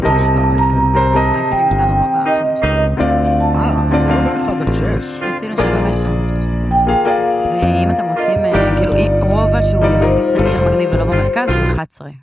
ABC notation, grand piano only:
X:1
M:4/4
L:1/16
Q:1/4=81
K:Cdor
V:1 name="Grand piano"
[C,CBe]4 z [C,CBc] [C,CBe]6 z4 | [D,CFd]4 z [D,CFd] [D,CFf]6 z2 [B,F_Ad]2- | [B,F_Ad]4 z [B,FAf] [B,FAd]6 z2 [G,EFd]2- | [G,EFd]4 z [G,EFd] [G,EFB]2 [G,FA=Bc]6 z2 |]